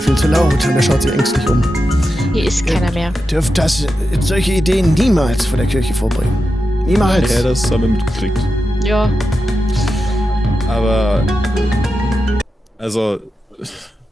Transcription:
0.06 0.52 C#2 medium
0.06 0.21 G#3 medium
0.06 0.36 G#4 loud
0.06 kick loud
0.06 mid tom medium
0.06 shaker soft
0.22 0.33 G#3 loud
0.22 cajon slap medium
0.22 shaker soft
0.34 0.50 G#3 medium
0.34 0.63 F#4 medium
0.34 shaker medium
0.50 0.61 G#1 loud
0.50 0.62 A#3 loud
0.50 cajon bass medium
0.50 cajon slap medium
0.50 shaker soft
0.63 0.72 G#3 loud
0.63 0.92 F4 medium
0.63 shaker soft
0.79 0.90 B3 loud
0.79 mid tom medium
0.79 shaker soft
0.91 1.04 B1 medium
0.91 1.05 G#3 medium
0.91 1.99 G#4 medium
0.91 kick loud
0.91 cajon slap medium
0.91 shaker medium
1.07 1.14 G#4 loud
1.07 shaker soft
1.19 1.34 A#3 medium
1.19 cross-stick medium
1.19 shaker soft
1.35 1.46 G#3 loud
1.35 cajon bass medium
1.35 shaker soft
1.47 1.87 G#1 loud
1.47 1.61 D#3 loud
1.47 mid tom medium
1.47 shaker medium
1.63 1.74 D#3 medium
1.63 kick medium
1.63 cajon slap medium
1.63 shaker soft
1.75 1.90 C#4 medium
1.75 shaker soft
1.91 2.01 C#2 medium
1.91 2.02 F3 medium
1.91 shaker soft
2.03 2.18 F4 medium
2.03 kick medium
2.03 shaker medium
2.19 2.30 C#4 medium
2.19 mid tom medium
2.19 shaker soft
2.31 11.26 G#1 medium
2.31 12.41 G#3 medium
2.31 11.25 F#4 medium
2.31 12.41 G#5 medium
2.47 cajon slap medium
2.75 cajon slap medium
2.75 mid tom medium
2.88 cajon bass medium
3.15 cajon slap medium
3.43 mid tom medium
3.60 cajon bass medium
3.88 cajon slap medium
4.15 mid tom medium
4.72 cajon slap medium
4.83 cajon bass medium
4.83 mid tom medium
5.00 cajon slap medium
5.40 cajon slap medium
5.56 mid tom medium
6.11 cajon slap medium
6.24 mid tom medium
6.95 cajon slap medium
6.95 mid tom medium
7.24 cajon slap medium
7.36 cajon bass medium
7.64 cajon slap medium
7.64 mid tom medium
8.07 cajon bass medium
8.36 cajon slap medium
8.36 mid tom medium
9.04 mid tom medium
9.20 cajon slap medium
9.32 cajon bass medium
9.48 cajon slap medium
9.76 mid tom medium
9.88 cajon slap medium
10.45 mid tom medium
10.61 cajon slap medium
11.17 mid tom medium
11.28 12.41 B1 medium
11.28 11.43 G#3 medium
11.28 12.41 D#4 medium
11.28 11.36 F#4 medium
11.44 11.55 G#3 medium
11.44 cajon slap medium
11.56 11.71 G#3 medium
11.56 11.64 G#4 medium
11.72 11.83 A#3 medium
11.72 cajon slap medium
11.72 mid tom medium
11.84 11.93 G#3 medium
11.84 12.40 A#4 medium
11.84 cajon bass medium
12.00 12.12 B3 medium
12.12 12.27 G#3 medium
12.12 cajon slap medium
12.28 12.35 G#4 medium

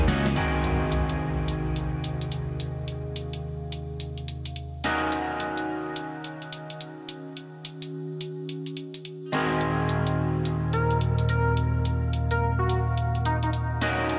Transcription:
0.00 0.31 D#3 medium
0.00 0.32 C#4 medium
0.00 0.32 F#4 medium
0.08 0.34 C#2 loud
0.08 0.26 A#3 medium
0.08 0.26 C#4 medium
0.08 0.26 D#4 medium
0.08 0.26 F#4 loud
0.08 snare medium
0.08 open hi-hat medium
0.26 snare medium
0.26 open hi-hat soft
0.35 4.81 D#2 medium
0.35 4.81 C3 medium
0.35 4.82 D#3 medium
0.35 4.81 A#3 medium
0.35 4.82 C4 medium
0.35 2.58 F#4 medium
0.35 4.82 F#4 medium
0.35 4.81 G#4 medium
0.35 4.82 G#4 medium
0.35 4.82 A#4 medium
0.35 closed hi-hat medium
0.35 impact medium
0.64 closed hi-hat medium
0.92 closed hi-hat medium
1.10 closed hi-hat medium
1.48 closed hi-hat medium
1.76 closed hi-hat medium
2.04 closed hi-hat medium
2.21 closed hi-hat medium
2.32 closed hi-hat medium
2.60 4.83 F5 medium
2.60 closed hi-hat medium
2.88 closed hi-hat medium
3.16 closed hi-hat medium
3.33 closed hi-hat medium
3.72 closed hi-hat medium
4.00 closed hi-hat medium
4.18 closed hi-hat soft
4.28 closed hi-hat medium
4.45 closed hi-hat medium
4.56 closed hi-hat medium
4.84 9.29 D#3 medium
4.84 9.29 C#4 medium
4.84 9.31 C#4 medium
4.84 9.31 D#4 medium
4.84 11.53 F#4 medium
4.84 9.31 F#4 medium
4.84 9.31 A#4 medium
4.84 closed hi-hat medium
5.12 closed hi-hat medium
5.40 closed hi-hat medium
5.58 closed hi-hat medium
5.96 closed hi-hat medium
6.24 closed hi-hat medium
6.42 closed hi-hat soft
6.53 closed hi-hat medium
6.70 closed hi-hat medium
6.81 closed hi-hat medium
7.09 closed hi-hat medium
7.37 closed hi-hat medium
7.65 closed hi-hat medium
7.82 closed hi-hat medium
8.21 closed hi-hat medium
8.49 closed hi-hat medium
8.66 closed hi-hat soft
8.77 closed hi-hat medium
8.94 closed hi-hat medium
9.05 closed hi-hat medium
9.32 13.77 D#2 medium
9.32 13.77 A#2 medium
9.32 13.79 D#3 medium
9.32 13.77 G#3 medium
9.32 13.77 C4 medium
9.32 13.79 C4 medium
9.32 13.79 F#4 medium
9.32 13.79 G#4 medium
9.32 13.79 A#4 medium
9.32 closed hi-hat medium
9.61 closed hi-hat medium
9.89 closed hi-hat medium
10.07 closed hi-hat medium
10.45 closed hi-hat medium
10.73 10.97 A#4 medium
10.73 closed hi-hat medium
10.91 closed hi-hat soft
11.01 closed hi-hat medium
11.18 closed hi-hat medium
11.29 11.53 A#4 medium
11.29 closed hi-hat medium
11.56 13.79 F5 medium
11.56 closed hi-hat medium
11.85 closed hi-hat medium
12.13 closed hi-hat medium
12.31 12.51 A#4 medium
12.31 closed hi-hat medium
12.59 12.79 F#4 medium
12.69 closed hi-hat medium
12.98 closed hi-hat medium
13.15 closed hi-hat soft
13.25 13.37 D#4 medium
13.25 closed hi-hat medium
13.43 13.50 D#4 medium
13.43 closed hi-hat medium
13.53 closed hi-hat medium
13.81 14.18 D#3 medium
13.81 14.18 C#4 medium
13.81 14.18 D#4 medium
13.81 14.18 F#4 medium
13.81 14.18 A#4 medium
13.81 closed hi-hat medium
14.10 closed hi-hat medium

